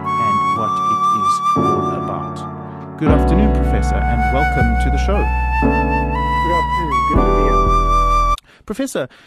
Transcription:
Already playing: grand piano F#2 D3 F#3 A3 C#4 F#4
0.05 flute C#6
0.56 flute D6
1.55 grand piano F#2 D3 F#3 A3 C#4 F4
1.65 grand piano F#4
3.06 808-style bass B1, grand piano D3 A3 B3
3.11 grand piano C#4 F#4
3.60 flute F#5
4.61 808-style bass B1
5.13 flute A5
5.62 grand piano D3 A3 B3 C#4 A4
6.15 flute B5
6.92 flute C#6
7.13 808-style bass E1, grand piano E3 G3 B3, flute D6
7.18 grand piano D4 F#4
7.26 grand piano G4
7.66 808-style bass E1

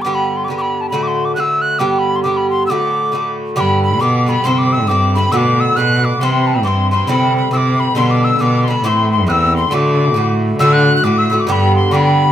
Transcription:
0.02 bouzouki G2, tin whistle D6
0.06 bouzouki D3 B3 G4
0.15 tin whistle B5
0.37 tin whistle C6
0.44 bouzouki G2, tin whistle D6
0.50 bouzouki D3 B3 G4
0.58 tin whistle B5 D6
0.81 tin whistle A5
0.90 bouzouki A2 D3 A3, tin whistle B5
0.94 bouzouki F#4
1.03 tin whistle D6
1.08 tin whistle C6
1.25 tin whistle D6
1.35 bouzouki A2 D3 A3 F#4, tin whistle F#6
1.40 tin whistle E6
1.62 tin whistle F#6
1.79 bouzouki G2 D3 B3 G4, tin whistle D6
1.94 tin whistle D6
1.99 tin whistle B5
2.16 tin whistle C6
2.23 bouzouki G2 D3 B3 G4, tin whistle D6
2.37 tin whistle B5
2.50 tin whistle C6
2.66 bouzouki A2 D3, tin whistle D6 E6
2.71 bouzouki A3 F#4
3.12 bouzouki A2 D3 A3 F#4
3.56 bouzouki G2 D3 B3 G4, cello G2, tin whistle B5 D6
3.60 tin whistle B5
3.83 tin whistle B5
3.99 bouzouki G2 D3 B3 G4, cello B2, tin whistle D6
4.26 bouzouki G2 D3 B3 G4, tin whistle B5
4.44 bouzouki G2 D3 C4 E4, cello C3, tin whistle C6
4.58 tin whistle D6
4.73 tin whistle E6
4.87 bouzouki G2 D3 C4 E4, cello G2, tin whistle D6
5.15 bouzouki G2 D3 C4 E4, tin whistle B5
5.32 bouzouki A2 D3 B3 F#4, cello B2, tin whistle D6 E6
5.37 tin whistle D6
5.60 tin whistle E6
5.75 bouzouki A2 D3 B3, cello B2, tin whistle F#6
5.80 bouzouki F#4
6.04 tin whistle D6
6.20 bouzouki G2 E3 C4 E4, cello C3, tin whistle C6 D6
6.24 tin whistle C6
6.46 tin whistle A5
6.56 tin whistle B5
6.63 bouzouki G2 E3 C4 E4, cello G2, tin whistle C6 D6
6.68 tin whistle C6
6.91 bouzouki G2 E3 C4 E4, tin whistle C6
7.07 bouzouki G2 D3 C4 E4, cello C3, tin whistle B5
7.36 tin whistle B5
7.51 bouzouki G2 D3 C4 E4, cello C3, tin whistle D6 E6
7.57 tin whistle D6
7.80 tin whistle B5
7.95 bouzouki G2 D3 B3 D4, cello B2, tin whistle C6
8.10 tin whistle D6
8.24 tin whistle E6
8.39 bouzouki G2 D3 B3 D4, cello B2, tin whistle D6
8.62 tin whistle C6
8.68 bouzouki G2 D3 B3 D4, tin whistle B5
8.83 cello A2, bouzouki A2 E3 C4 E4, tin whistle C6 D6
8.88 tin whistle C6
9.11 tin whistle C6
9.27 cello E2, bouzouki A2 E3 C4 E4, tin whistle E6 F#6
9.32 tin whistle E6
9.55 tin whistle C6
9.71 bouzouki A2 D3 A3 F#4, cello D3, tin whistle D6
10.14 bouzouki A2 D3 A3 F#4, cello A2
10.59 bouzouki A2 D3 A3 F#4, cello D3, tin whistle E6
10.73 tin whistle F#6
10.96 tin whistle F#6
11.03 cello A2, bouzouki A2 D3 A3 F#4, tin whistle D6
11.18 tin whistle E6
11.30 bouzouki A2 D3 A3 F#4
11.40 tin whistle D6
11.47 cello G2, bouzouki G2 D3 B3 G4, tin whistle B5 D6
11.52 tin whistle B5
11.76 tin whistle C6
11.91 bouzouki G2 D3 B3 G4, cello D3, tin whistle B5 D6
11.96 tin whistle B5

